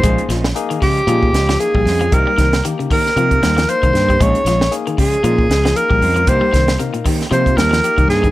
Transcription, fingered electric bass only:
X:1
M:4/4
L:1/16
Q:"Swing 16ths" 1/4=115
K:Bbdor
V:1 name="Fingered electric bass" clef=bass
B,,, z B,,,2 z4 B,,2 D,,2 z B,,, F,,2 | C,, z C,,2 z4 C,2 E,,2 z C,, G,,2 | B,,, z B,,,2 z4 B,,2 D,,2 z B,,, F,,2 | C,, z C,,2 z4 C,2 E,,2 z C,, G,,2 |]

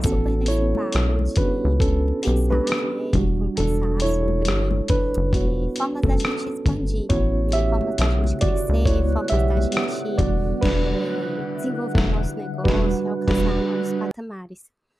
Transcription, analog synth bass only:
X:1
M:4/4
L:1/16
Q:"Swing 16ths" 1/4=68
K:Amix
V:1 name="Analog synth bass" clef=bass
A,,,4 B,,,2 z C,,3 B,,,2 z2 E,,,2 | E,,,4 G,,,2 z F,,, E,,,2 z F,,, z2 G,,,2 | A,,,4 B,,,2 z C,,3 B,,,2 z2 E,,,2 | E,,,2 z4 E,,,2 z E,,,2 z E,,,2 z2 |]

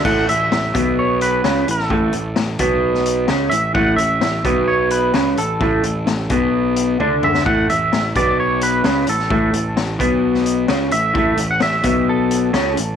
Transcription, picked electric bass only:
X:1
M:4/4
L:1/8
Q:1/4=130
K:A
V:1 name="Picked electric bass" clef=bass
A,,, A,,, A,,, B,,,3 C,, A,,, | A,,, A,,, A,,, B,,,3 C,, A,,, | A,,, A,,, A,,, B,,,3 C,, A,,, | A,,, A,,, A,,, B,,,3 D,,2 |
A,,, A,,, A,,, B,,,3 C,, A,,, | A,,, A,,, A,,, B,,,3 C,, A,,, | A,,, A,,, A,,, B,,,3 C,, A,,, |]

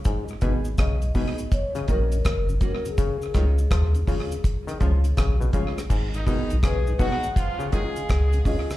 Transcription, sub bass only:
X:1
M:4/4
L:1/16
Q:"Swing 16ths" 1/4=82
K:G#dor
V:1 name="Sub bass" clef=bass
z2 G,,,2 B,,,2 z4 A,,,2 F,,,2 z2 | z2 C,,2 D,,2 z4 C,,2 A,,,2 z2 | G,,,3 B,,,3 z6 C,,2 z2 |]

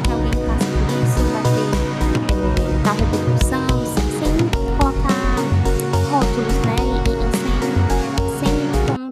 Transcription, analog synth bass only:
X:1
M:4/4
L:1/16
Q:1/4=107
K:F#
V:1 name="Analog synth bass" clef=bass
B,,, B,,, z B,,, z B,,, z B,, B,,, z B,, z B,,, z A,,, z | B,,, B,,, z B,,, z B,,, z B,, B,,, z B,, z B,,, z E,,, z | F,,, F,,, z F,,, z F,,, z F,, F,,, z F,, z F,,, z E,,, z | F,,, F,,, z F,,, z F,,, z F,, F,,, z F,, z F,,, z A,,, z |]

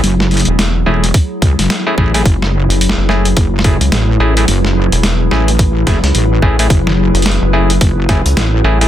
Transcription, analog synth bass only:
X:1
M:4/4
L:1/16
Q:"Swing 16ths" 1/4=108
K:F#m
V:1 name="Analog synth bass" clef=bass
z3 E,,,3 z8 z2 | z3 F,,,2 F,,,3 z3 C,, z2 A,,,2 | z3 E,,,3 z4 z C,, z2 A,,,2 | z3 F,,,2 F,,,3 z3 C,, z2 A,,,2 |]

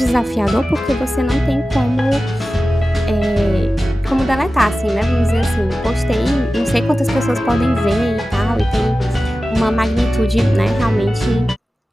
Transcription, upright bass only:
X:1
M:4/4
L:1/8
Q:"Swing" 1/4=145
K:A
V:1 name="Upright bass" clef=bass
E,,4 C,,2 B,,,2 | A,,,4 E,,,4 | F,,,4 C,,4 | E,,,4 B,,,4 |
A,,,4 E,,,4 | =G,,,2 B,,,2 D,,2 C,,2 | B,,,2 G,,,2 A,,,2 B,,,2 |]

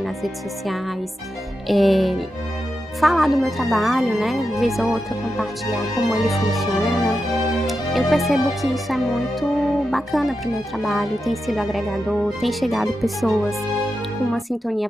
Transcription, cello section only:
X:1
M:2/4
L:1/8
Q:1/4=109
K:Cm
V:1 name="Cello section" clef=bass
E3 z | C,,2 D,,2 | E,,2 E,,2 | F,,2 G,,2 |
A,,2 A,,2 | A,,2 G,,2 | F,,2 E,,2 | F,,2 G,,2 |
C,2 E, G, | C,2 D,2 | E,4 | F,,2 G,,2 |
A,,4 |]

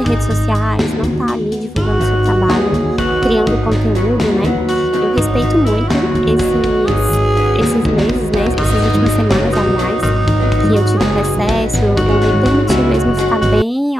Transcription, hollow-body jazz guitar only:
X:1
M:7/8
L:1/16
Q:1/4=123
K:G#m
V:1 name="Hollow-body jazz guitar"
z12 z2 | z2 [F,B,D]4 [F,B,D]4 [F,B,D]4 | [F,B,D]4 [F,B,F]4 [F,B,D]4 [F,B,D]2- | [F,B,D]2 [F,B,D]4 [F,B,D]4 [F,B,D]4 |
[F,B,D]4 [F,B,C]4 [F,B,D]4 [F,B,D]2 | z [F,B,D]4- [F,B,D] [F,B,D]4 [F,B,D]4- | [F,B,D] [F,B,D]4- [F,B,D] [F,B,D]4 [F,B,D]4 | z [G,CF]4- [G,CF] [G,CF]4 [G,CF]4 |]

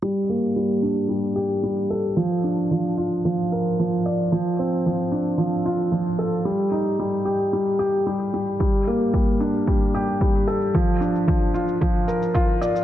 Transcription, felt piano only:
X:1
M:4/4
L:1/8
Q:1/4=112
K:Gm
V:1 name="Felt piano" clef=bass
G, B, G, D G, G G, A | F, D F, F F, B F, d | F, C F, D F, F F, A | G, E G, G G, G G, G, |
G, B, G, D G, G G, A | F, D F, F F, B F d |]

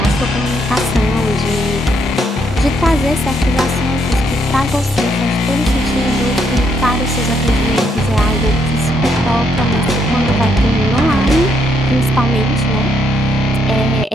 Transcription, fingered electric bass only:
X:1
M:4/4
L:1/16
Q:"Swing" 1/4=86
K:Cm
V:1 name="Fingered electric bass" clef=bass
C,,,4- C,,, E,,,4- E,,, C,,,2 z C,,, E,,,2- | E,,,3 F,,,4 C,,,3 C,,,2 B,,,4 | C,,,4- C,,, E,,,4- E,,, C,,,2 z C,,, E,,,2- | E,,,3 F,,,3 F,,,2 G,,, E,,, G,,,2 C,,,2 E,,, C,,, |
C,,,16 |]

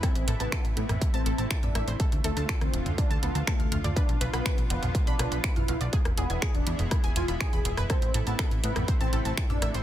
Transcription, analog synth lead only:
X:1
M:4/4
L:1/16
Q:1/4=122
K:Am
V:1 name="Analog synth lead"
C2 z B,2 z B,2 z C2 z2 D2 z | z2 A,2 z C2 z D z B, z A,2 z2 | D2 z B,2 z B,2 z D2 z2 E2 z | z2 B,2 z D2 z E z F z ^G2 z2 |
C2 z B,2 z B,2 z C2 z2 D2 z |]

